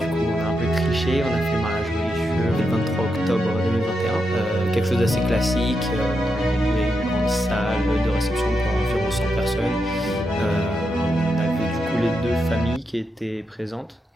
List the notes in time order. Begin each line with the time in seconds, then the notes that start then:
Already playing: E2 G#3 E4 G#4 B4 E5 G#5
0.15 G#4 E5 G#5
0.35 G#4 E5 G#5
0.56 E2 F#4 G#4 E5 G#5
0.78 G#4 E5 G#5
0.98 G#4 E5 G#5
1.21 E2 G#4 E5 G#5
1.42 G#4 E5 G#5
1.63 G#4 E5 G#5
1.85 E2 E4 G#4 E5 G#5
2.06 G#4 E5 G#5
2.28 G#4 E5 G#5
2.33 F#2
2.38 F#3
2.42 C#4
2.47 F#2 D#4 A#4 C#5 F#5
2.51 F#2 A#4 C#5
2.71 A#4 C#5 F#5
2.92 A#4 C#5 F#5
3.13 F#2 C#4 A#4 C#5 F#5
3.35 A#4 C#5 F#5
3.57 A#4 C#5 F#5
3.80 F#2 F#4 A#4 C#5 F#5
4.01 A#4 C#5 F#5
4.22 A#4 C#5 F#5
4.44 F#2 A#4 C#5 F#5
4.66 A#4 C#5 F#5
4.86 A#4 C#5 F#5
4.91 B2
4.95 F#3
5.00 D#4
5.04 B2 B4
5.09 B1 B3 B4 D#5 F#5
5.30 B4 D#5 F#5
5.50 B4 D#5 F#5
5.69 B1 D#5 F#5
5.73 C#4 B4
5.92 B4 D#5
5.96 F#5
6.13 B4 D#5 F#5
6.36 B1 D#4 B4 D#5 F#5
6.58 B4 D#5 F#5
6.80 B4 D#5 F#5
7.01 B1 B3 B4 D#5 F#5
7.22 B4 D#5 F#5
7.45 B2 B4 D#5 F#5
7.53 G3
7.58 D4
7.62 B4
7.66 B1 D4 B4 D5 G5
7.87 B4 D5 G5
8.10 B4 D5 G5
8.31 B1 F#4 B4 D5 G5
8.54 B4 D5 G5
8.74 B4 D5 G5
8.95 B1 G4 B4 D5 G5
9.17 B4 G5
9.22 D5
9.39 B4 D5 G5
9.60 B1 D4 B4 D5 G5
9.83 B4 D5 G5
10.03 G3 B4 D5 G5
10.08 E2
10.13 G#3
10.17 E4
10.22 B4 E5
10.26 E2 G#3 B4 E5 G#5
10.48 B4 E5 G#5
10.70 B4 E5 G#5
10.90 E2 B3 B4 E5 G#5
11.13 B4 E5 G#5
11.35 B4 E5 G#5
11.55 E2 C#4 B4 E5 G#5
11.77 B4 E5
11.81 G#5
11.99 B4 G#5
12.04 E5
12.22 E2 B3 B4 G#5
12.26 E5
12.44 B4 E5 G#5
12.66 B4 E5 G#5
12.72 F#2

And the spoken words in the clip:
du coup, on a un peu triché, on a fait le mariage religieux le 23 octobre 2021. Euh, quelque chose d'assez classique, euh, on avait loué une grande salle de réception pour environ 100 personnes. Euh, on avait du coup les deux familles qui étaient présentes.